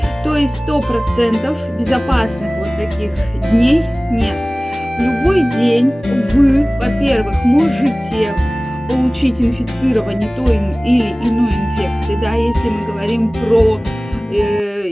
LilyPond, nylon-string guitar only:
\new Staff \with { instrumentName = "Nylon-string guitar" } { \time 4/4 \key d \minor \tempo 4 = 115 << { <d' a' c''>4. <d' a' c''>4 <d' a' c''>4 <f c' e'>8~ | <f c' e'>4 <f c' e'>4 r8 <f c' e'>4. | <bes d' g'>4. <bes d' g'>4 <bes d' g'>4 <g cis' e'>8~ | <g cis' e'>4 <g cis' e'>4 r8 <g cis' e'>4 <f c' e'>8~ |
<f c' e'>4 <f c' e'>4. <f c' e'>4 <bes f' a'>8~ | <bes f' a'>4 <bes f' a'>4. <bes f' a'>4. | <bes c' g'>4. <bes c' g'>4 <bes c' g'>4. | } \\ { bes2 f2 | d2 a,2 | e2 e2 | a,2 e2 |
d2 a,2 | d2 d2 | e2 e2 | } >> }